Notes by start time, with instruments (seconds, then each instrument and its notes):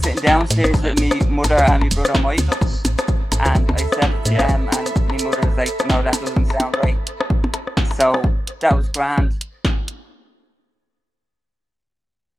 Already playing: fm bass D2
0.03 closed hi-hat, ride, percussion blips, maracas
0.17 cross-stick, maracas
0.27 kick, snare, maracas
0.41 percussion blips
0.50 fm bass A2, closed hi-hat, ride, maracas
0.64 fm bass A1, cross-stick, maracas
0.74 fm bass A1, kick, percussion blips, maracas
0.97 fm bass A1, closed hi-hat, ride, percussion blips, maracas
1.11 cross-stick, closed hi-hat, percussion blips, maracas
1.20 kick, maracas
1.44 fm bass A1, closed hi-hat, ride, percussion blips, maracas
1.58 fm bass D2, cross-stick, maracas
1.67 kick, maracas
1.81 fm bass A1, percussion blips
1.91 fm bass E1, closed hi-hat, ride, maracas
2.05 cross-stick, maracas
2.15 kick, snare, percussion blips, maracas
2.38 fm bass D2, closed hi-hat, ride, percussion blips, maracas
2.52 cross-stick, percussion blips, maracas
2.61 fm bass A1, ambient pad A4, kick, percussion blips, maracas
2.73 ambient pad E5
2.85 fm bass A1, closed hi-hat, percussion blips, maracas
2.98 ambient pad B5, cross-stick, closed hi-hat, percussion blips, maracas
3.08 kick, maracas
3.32 fm bass A1, closed hi-hat, percussion blips, maracas
3.45 fm bass D2, cross-stick, maracas
3.55 kick, maracas
3.69 fm bass D2, percussion blips
3.78 closed hi-hat, maracas
3.92 cross-stick, maracas
4.02 kick, snare, percussion blips, maracas
4.25 fm bass A2, closed hi-hat, maracas
4.39 fm bass A1, cross-stick, percussion blips, maracas
4.49 kick, maracas
4.72 closed hi-hat, percussion blips, maracas
4.86 cross-stick, closed hi-hat, maracas
4.96 kick, maracas
5.10 percussion blips
5.19 closed hi-hat, maracas
5.32 cross-stick, maracas
5.42 kick, percussion blips, maracas
5.66 closed hi-hat, maracas
5.79 cross-stick, percussion blips, maracas
5.90 kick, snare, maracas
6.13 closed hi-hat, percussion blips, maracas
6.26 cross-stick, maracas
6.36 kick
6.50 percussion blips
6.60 closed hi-hat, percussion blips
6.74 cross-stick, closed hi-hat
6.83 kick, percussion blips
7.07 closed hi-hat
7.21 cross-stick, percussion blips
7.30 kick
7.44 percussion blips
7.54 closed hi-hat, percussion blips
7.67 cross-stick
7.77 kick, snare
7.91 percussion blips
8.00 closed hi-hat
8.14 cross-stick
8.24 kick
8.47 closed hi-hat
8.61 closed hi-hat
8.71 kick
8.94 closed hi-hat
9.18 kick
9.41 closed hi-hat
9.65 kick, snare
9.88 closed hi-hat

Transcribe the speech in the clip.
sitting downstairs okay. with me mother and my brother Michael. And I said it to yeah. them, and my mother was like, No, that doesn't sound right. So that was grand.